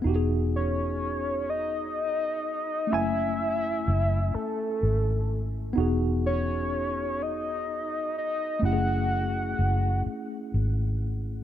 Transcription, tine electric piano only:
\new Staff \with { instrumentName = "Tine electric piano" } { \time 6/8 \key e \major \tempo 4. = 42 <b dis' fis' g' gis'>2. | <a cis' e' gis''>2. | <b dis' fis' gis'>2. | <a cis' e' g' gis'>2. | }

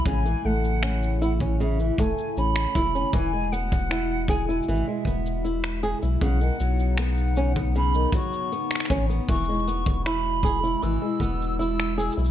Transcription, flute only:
\new Staff \with { instrumentName = "Flute" } { \time 4/4 \key e \major \tempo 4 = 78 gis''8 fis''4 r8 e''8 gis''8 b''4 | gis''8 fis''4 gis''8 e''4. r8 | fis''4 fis''4 b''8 cis'''4 r8 | cis'''4 b''4 e'''4 e'''8. r16 | }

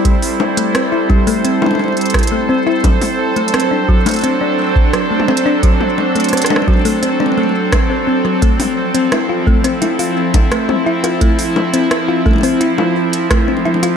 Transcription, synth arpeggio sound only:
\new Staff \with { instrumentName = "Synth arpeggio sound" } { \time 4/4 \key d \dorian \tempo 4 = 86 g16 r8 a16 c'16 e'16 g16 a16 c'16 e'16 r8 g16 a16 c'16 e'16 | fis16 r8 a16 c'16 d'16 fis16 a16 c'16 d'16 r8 fis16 a16 c'16 d'16 | fis16 r8 a16 c'16 d'16 fis16 a16 c'16 d'16 a16 r8 c'16 c'16 fis16 | a16 r8 c'16 e'16 f'16 a16 c'16 e'16 f'16 r8 a16 c'16 e'16 f'16 |
a16 r8 c'16 e'16 f'16 a16 c'16 e'16 f'16 r8 a16 c'16 e'16 f'16 | }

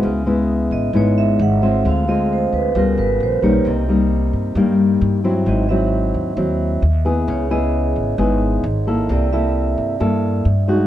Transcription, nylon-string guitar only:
\new Staff \with { instrumentName = "Nylon-string guitar" } { \time 4/4 \key des \lydian \tempo 4 = 132 << { <aes ces' fes'>8 <aes ces' fes'>4. <aes ces' fes'>4 r8 <aes c' f'>8~ | <aes c' f'>8 <aes c' f'>4. <g ces' f'>4. <g bes ees'>8~ | <g bes ees'>8 <g bes ees'>4. <g bes ees'>4. <ges c' fes'>8~ | <ges c' fes'>8 <ges c' fes'>4. <ges c' fes'>4 r8 <ces' fes' aes'>8~ |
<ces' fes' aes'>8 <ces' fes' aes'>4. <ces' fes' aes'>4 r8 <bes fes' a'>8~ | <bes fes' a'>8 <bes e' a'>4. <bes e' a'>4 r8 <aes ees' ges'>8 | } \\ { des2 aes,2 | d2 des2 | c2 g,2 | aes,2 r2 |
des2 aes,2 | c2 g,2 | } >> }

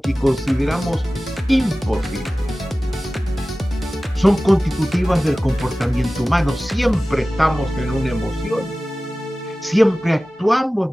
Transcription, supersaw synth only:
\new Staff \with { instrumentName = "Supersaw synth" } { \time 4/4 \key a \major \tempo 4 = 135 <cis'' e''>16 a'16 a'16 a'16 <cis'' e''>16 a'16 a'16 a'16 <a' fis''>16 a'16 a'16 <cis'' e''>16 a'16 <a' fis''>16 a'16 <fis' d''>16 | fis'16 <gis' b'>16 fis'16 <gis' b'>16 fis'16 <gis' b'>16 fis'16 <cis'' e''>16 fis'16 fis'16 <a' fis''>16 fis'16 fis'16 fis'16 <e'' gis''>16 fis'16 | <d'' fis''>16 a'16 a'16 a'16 <d'' fis''>16 a'16 a'16 a'16 <fis'' a''>16 a'16 a'16 <d'' fis''>16 a'16 <e'' gis''>16 a'16 <cis'' e''>16 | b'16 <a' cis''>16 b'16 <a' cis''>16 b'16 <a' cis''>16 b'16 <d' b'>16 b'16 b'16 <d' b'>16 b'16 b'16 b'16 a'8~ |
a'1~ | a'1 | }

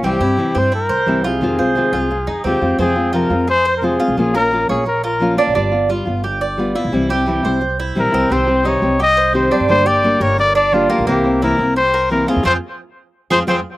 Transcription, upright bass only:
\new Staff \with { instrumentName = "Upright bass" } { \clef bass \time 4/4 \key f \minor \tempo 4 = 174 c,8 g,8 r8 g,4 c,8 c,4 | f,8 c,8 r8 c,4 f,8 ees,8 f,8 | f,4. f,2 r16 c,16 | bes,,4. bes,,2 r16 bes,,16 |
g,,4. g,,2 r16 b,,16 | c,4. c,4. bes,,8 c,8 | c,4. c,2 r16 g,16 | g,,4. g,,2 r16 bes,,16 |
c,4. c,2 r16 e,16 | f,8 r2 f,8 f,8 r8 | }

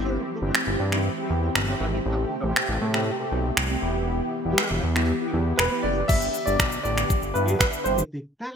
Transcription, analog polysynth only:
\new Staff \with { instrumentName = "Analog polysynth" } { \time 4/4 \key g \major \tempo 4 = 119 <c' e' g'>8 r16 <c' e' g'>8. r16 <c' e' g'>8 <c' e' g'>8. r16 <c' e' g'>8 r16 | <a c' g'>8 r16 <a c' g'>8. r16 <a c' g'>8 <a c' g'>8. r16 <a c' g'>16 <b e' g'>8~ | <b e' g'>8 r16 <b e' g'>8. r16 <b e' g'>8 <b e' g'>8. r16 <b e' g'>8 r16 | <b d' g'>8 r16 <b d' g'>8 r16 <b d' g'>8. r16 <b d' e'>4 <c' e' g'>8 | }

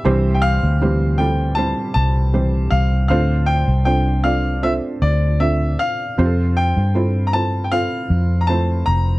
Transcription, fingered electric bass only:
\new Staff \with { instrumentName = "Fingered electric bass" } { \clef bass \time 4/4 \key f \major \tempo 4 = 78 c,8. d,4. r16 c,4 c,8 | d,8. c,4. r16 d,4 r8 | f,8. g,4. r16 f,4 f,,8 | }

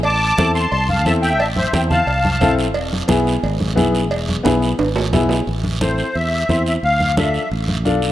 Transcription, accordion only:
\new Staff \with { instrumentName = "Accordion" } { \time 4/4 \key e \phrygian \tempo 4 = 177 <a'' d'''>4. <a'' c'''>8 <a'' c'''>8 <f'' a''>8 <e'' a''>8 <e'' g''>8 | <e'' a''>8 <c'' e''>8 <e'' g''>8 <f'' a''>2 r8 | r1 | r1 |
\key a \minor r4 c''4 e''4. e''8 | f''4 e''4 r2 | }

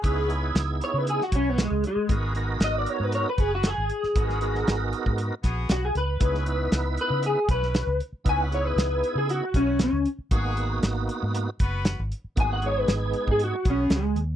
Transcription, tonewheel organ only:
\new Staff \with { instrumentName = "Tonewheel organ" } { \time 4/4 \key gis \minor \tempo 4 = 117 <b dis' e' gis'>8 <b dis' e' gis'>2 r4. | <b dis' fis' ais'>8 <b dis' fis' ais'>2 r4. | <b dis' fis' ais'>8 <b dis' fis' ais'>2 r4. | <b dis' e' gis'>8 <b dis' e' b'>2 r4. |
<b dis' e' b'>8 <b dis' e' gis'>2 r4. | <ais b dis' fis'>8 <ais b dis' fis'>2 r4. | <ais b dis' fis'>8 <gis b dis' gis'>2 r4. | }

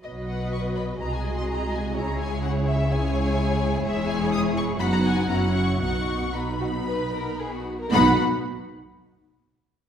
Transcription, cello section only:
\new Staff \with { instrumentName = "Cello section" } { \clef bass \time 4/4 \key b \major \tempo 4 = 122 b,2 bis,2 | cis1 | e,2 fis,4 fis,4 | b,2.~ b,8 r8 |
b,8 r2. r8 | }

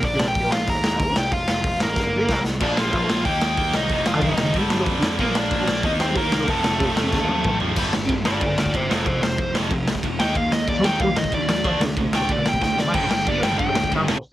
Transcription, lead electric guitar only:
\new Staff \with { instrumentName = "Lead electric guitar" } { \time 4/4 \key g \minor \tempo 4 = 186 <d' d''>8. <g' g''>8. <f' f''>8 <bes' bes''>4. <g' g''>8 | <f' f''>4. <bes bes'>2 r8 | <d' d''>8 <f' f''>4. <g' g''>4 <g' g''>8 <ees' ees''>8~ | <ees' ees''>8 <f' f''>8 <ees' ees''>4 r2 |
<bes bes'>8 <d' d''>4. <ees' ees''>8 <c' c''>8 <bes bes'>4 | <a a'>2.~ <a a'>8 r8 | r4. <f' d''>8 <f' d''>8 <f' d''>8 <g' c''>8 <a' c''>8 | <a' c''>8 c''4 r2 g''8 |
f''8 ees''8 d''8 g''8 f''8 ees''8 d''8 d''8~ | d''8 r4 g''8 d''8 g''8 g''8 d''8 | g''8 g''8 d''8 g''8 g''4 r4 | }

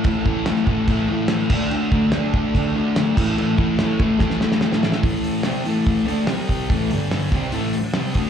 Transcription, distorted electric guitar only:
\new Staff \with { instrumentName = "Distorted electric guitar" } { \clef bass \time 4/4 \key d \lydian \tempo 4 = 144 <a, e a>8 <a, e a>8 <a, e a>8 <a, e a>8 <a, e a>8 <a, e a>8 <a, e a>8 <d a d'>8 | <d a d'>8 <d a d'>8 <d a d'>8 <d a d'>8 <d a d'>8 <d a d'>8 <d a d'>8 <a, e a>8 | <a, e a>8 <a, e a>8 <a, e a>8 <a, e a>8 <a, e a>8 <a, e a>8 <a, e a>8 <a, e a>8 | <a, e a>4 <c g c'>8 <a, e a>4 <d a d'>8 <c g c'>4 |
<a, e a>8 <g, d g>4 <c g c'>8 <a, e a>8 r8 <c g c'>8 <d a d'>8 | }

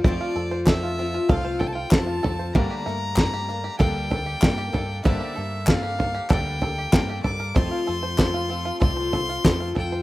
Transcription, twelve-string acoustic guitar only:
\new Staff \with { instrumentName = "Twelve-string acoustic guitar" } { \time 4/4 \key f \major \tempo 4 = 96 <f c' f' a'>8 <c' f' a'>8 <f c' f' a'>8 <c' f' a'>8 <f c' f' a'>8 <c' f' a'>8 <f c' f' a'>8 <c' f' a'>8 | <g, d g bes d'>8 <g bes d'>8 <g bes d'>8 <g bes d'>8 <g, d g bes d' a'>8 <g bes d' a'>8 <g bes d' a'>8 <g bes d' a'>8 | <g, d g bes d' a'>8 <g bes d' a'>8 <g bes d' a'>8 <g bes d' a'>8 <g, d g bes d' a'>8 <g bes d' a'>8 <g bes d' a'>8 <g bes d' a'>8 | <f c' f' a'>8 <c' f' a'>8 <f c' f' a'>8 <c' f' a'>8 <f c' f' a'>8 <c' f' a'>8 <f c' f' a'>8 <c' f' a'>8 | }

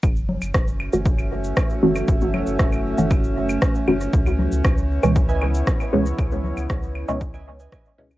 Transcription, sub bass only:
\new Staff \with { instrumentName = "Sub bass" } { \clef bass \time 4/4 \key fis \minor \tempo 4 = 117 fis,,8. fis,,16 fis,,8. fis,,4~ fis,,16 r8 fis,,8 | fis,,8. fis,,16 fis,,8. fis,,4~ fis,,16 r8 fis,,8 | cis,8. cis,16 cis,8. cis,4~ cis,16 r8 cis,8 | cis,8. cis,16 cis,8. cis,4~ cis,16 r8 cis,8 | }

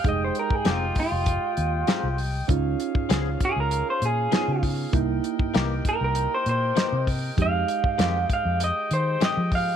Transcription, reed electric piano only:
\new Staff \with { instrumentName = "Reed electric piano" } { \time 4/4 \key f \minor \tempo 4 = 98 <aes ees' aes'>1 | <des' ees' f'>2. <ces' ees' f'>4 | <bes dis' e'>1 | <aes ees' g'>1 | }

